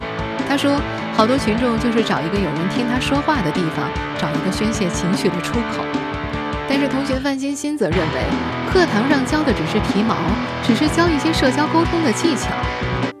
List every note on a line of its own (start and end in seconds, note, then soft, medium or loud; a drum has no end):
0.00 0.37 A2 medium
0.00 0.21 E3 loud
0.00 0.18 A3 loud
0.18 0.38 E3 medium
0.18 0.40 A3 medium
0.18 kick medium
0.18 ride medium
0.38 0.77 A2 medium
0.38 0.60 E3 medium
0.38 0.58 A3 medium
0.38 snare loud
0.38 ride medium
0.58 0.79 E3 medium
0.58 0.81 A3 medium
0.58 ride medium
0.77 1.00 A2 medium
0.77 0.99 E3 medium
0.77 kick loud
0.77 ride medium
0.82 0.98 A3 medium
0.98 1.17 A2 medium
0.98 1.19 E3 medium
0.98 1.21 A3 medium
0.98 ride medium
1.18 1.56 A2 medium
1.18 1.40 E3 medium
1.18 1.38 A3 medium
1.18 snare loud
1.18 ride medium
1.38 1.57 E3 medium
1.38 1.58 A3 medium
1.38 kick medium
1.38 ride medium
1.48 kick medium
1.56 1.95 D3 medium
1.56 1.79 A3 medium
1.56 1.76 D4 medium
1.56 kick medium
1.56 ride medium
1.77 1.97 A3 medium
1.77 1.98 D4 medium
1.77 kick medium
1.77 ride medium
1.96 2.37 D3 medium
1.96 2.19 A3 medium
1.96 2.16 D4 loud
1.96 snare loud
1.96 ride medium
2.17 2.39 A3 medium
2.17 2.40 D4 medium
2.17 ride medium
2.36 2.61 D3 medium
2.36 2.59 A3 medium
2.36 kick loud
2.36 ride medium
2.40 2.58 D4 medium
2.56 2.77 A3 medium
2.56 2.78 D4 medium
2.56 ride medium
2.61 2.75 D3 medium
2.75 3.14 D3 medium
2.75 2.98 A3 medium
2.75 2.95 D4 medium
2.75 snare loud
2.75 ride medium
2.95 3.16 A3 medium
2.95 3.17 D4 medium
2.95 kick medium
2.95 ride medium
3.06 kick medium
3.14 3.53 D3 medium
3.14 3.37 A3 medium
3.14 3.33 D4 loud
3.14 kick medium
3.14 ride medium
3.34 3.54 A3 medium
3.34 3.56 D4 medium
3.34 kick medium
3.34 ride medium
3.53 3.93 D3 medium
3.53 3.76 A3 medium
3.53 3.73 D4 medium
3.53 snare loud
3.53 ride medium
3.74 3.95 A3 medium
3.74 3.96 D4 medium
3.74 ride medium
3.93 4.17 D3 medium
3.93 4.15 A3 medium
3.93 4.14 D4 medium
3.93 kick loud
3.93 ride medium
4.14 4.34 D3 medium
4.14 4.35 A3 medium
4.14 4.37 D4 medium
4.14 ride medium
4.34 4.74 D3 medium
4.34 4.57 A3 medium
4.34 4.54 D4 medium
4.34 snare loud
4.34 ride medium
4.54 4.76 A3 medium
4.54 4.77 D4 medium
4.54 kick medium
4.54 ride medium
4.64 kick medium
4.74 5.13 D3 medium
4.74 4.96 A3 medium
4.74 4.94 D4 loud
4.74 kick medium
4.74 ride medium
4.93 5.14 A3 medium
4.93 5.16 D4 medium
4.93 kick medium
4.93 ride medium
5.13 5.52 D3 medium
5.13 5.36 A3 medium
5.13 5.32 D4 loud
5.13 snare loud
5.13 ride medium
5.33 5.53 A3 medium
5.33 5.55 D4 medium
5.33 ride medium
5.53 5.74 D3 medium
5.53 5.73 A3 medium
5.53 5.71 D4 medium
5.53 kick loud
5.53 ride medium
5.73 5.91 D3 medium
5.73 5.93 A3 medium
5.73 5.94 D4 medium
5.73 ride medium
5.92 6.30 D3 medium
5.92 6.14 A3 medium
5.92 6.11 D4 medium
5.92 snare loud
5.92 ride medium
6.12 6.31 A3 medium
6.12 6.33 D4 medium
6.12 kick medium
6.12 ride medium
6.24 kick medium
6.31 6.70 D3 medium
6.31 6.53 A3 loud
6.31 6.50 D4 medium
6.31 kick medium
6.31 ride medium
6.52 6.71 A3 medium
6.52 6.73 D4 medium
6.52 kick medium
6.52 ride medium
6.71 7.10 D3 medium
6.71 6.93 A3 medium
6.71 6.90 D4 medium
6.71 snare loud
6.71 ride medium
6.91 7.12 A3 medium
6.91 7.11 D4 medium
6.91 ride medium
7.12 kick loud
7.12 crash medium
7.91 8.10 E2 loud
7.91 8.10 B2 loud
7.91 8.11 E3 loud
7.91 kick loud
7.91 crash loud
7.91 crash medium
8.10 8.29 E2 medium
8.10 8.29 B2 medium
8.10 8.30 E3 medium
8.10 crash medium
8.22 kick loud
8.22 snare soft
8.29 8.50 E2 medium
8.29 8.50 B2 medium
8.29 8.50 E3 medium
8.29 snare loud
8.29 crash medium
8.50 8.68 E2 medium
8.50 8.69 B2 medium
8.50 8.69 E3 medium
8.50 crash medium
8.63 snare soft
8.70 8.88 E2 medium
8.70 8.88 B2 loud
8.70 8.88 E3 loud
8.70 kick loud
8.70 crash medium
8.89 9.07 E2 medium
8.89 9.08 B2 medium
8.89 9.09 E3 medium
8.89 crash medium
9.09 9.27 E2 medium
9.09 9.27 B2 medium
9.09 9.28 E3 loud
9.09 snare loud
9.09 crash medium
9.28 9.47 E2 loud
9.28 9.47 B2 loud
9.28 9.48 E3 loud
9.28 kick medium
9.28 crash medium
9.48 9.67 E2 loud
9.48 9.68 B2 loud
9.48 9.69 E3 loud
9.48 kick loud
9.48 crash medium
9.69 9.87 E2 medium
9.69 9.88 B2 medium
9.69 9.88 E3 loud
9.69 crash medium
9.79 kick loud
9.89 10.06 E2 medium
9.89 10.07 B2 medium
9.89 10.07 E3 medium
9.89 snare loud
9.89 crash medium
10.07 10.25 E2 medium
10.07 10.26 B2 medium
10.07 10.27 E3 medium
10.07 crash medium
10.26 10.44 E2 medium
10.26 10.45 B2 loud
10.26 10.46 E3 loud
10.26 kick loud
10.26 crash medium
10.45 10.64 E2 medium
10.45 10.64 B2 medium
10.45 10.65 E3 medium
10.45 crash medium
10.65 10.83 E2 medium
10.65 10.84 B2 medium
10.65 10.85 E3 medium
10.65 snare loud
10.65 crash medium
10.85 11.04 E2 medium
10.85 11.04 B2 medium
10.85 11.05 E3 loud
10.85 kick medium
10.85 crash medium
11.05 11.25 B2 loud
11.05 11.25 F#3 loud
11.05 11.26 B3 loud
11.05 kick loud
11.05 crash medium
11.25 11.43 B2 medium
11.25 11.45 F#3 loud
11.25 11.45 B3 medium
11.25 crash medium
11.36 kick medium
11.44 11.64 B2 medium
11.44 11.64 F#3 medium
11.44 11.66 B3 medium
11.44 snare loud
11.44 crash medium
11.65 11.82 B2 medium
11.65 11.83 F#3 medium
11.65 11.84 B3 medium
11.65 crash medium
11.76 snare soft
11.83 12.01 B2 loud
11.83 12.02 F#3 loud
11.83 12.03 B3 loud
11.83 kick loud
11.83 crash medium
12.03 12.21 B2 medium
12.03 12.22 F#3 medium
12.03 12.23 B3 medium
12.03 crash medium
12.22 12.40 B2 medium
12.22 12.41 F#3 medium
12.22 12.42 B3 loud
12.22 snare loud
12.22 crash medium
12.41 12.61 B2 medium
12.41 12.62 F#3 loud
12.41 12.63 B3 loud
12.41 kick medium
12.41 crash medium
12.62 12.80 B2 medium
12.62 12.81 F#3 loud
12.62 12.83 B3 loud
12.62 kick loud
12.62 crash medium
12.81 13.01 B2 medium
12.81 13.02 F#3 medium
12.81 13.04 B3 medium
12.81 kick medium
12.81 crash medium
12.92 kick medium
12.92 snare soft
13.02 13.12 B2 medium
13.02 13.12 F#3 medium
13.02 13.12 B3 medium
13.02 snare loud
13.02 crash medium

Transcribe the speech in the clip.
他说：“好多群众就是找一个有人听他说话的地方，找一个宣泄情绪的出口。”但是同学范欣欣则认为，课堂上教的只是皮毛，只是教一些社交沟通的技巧。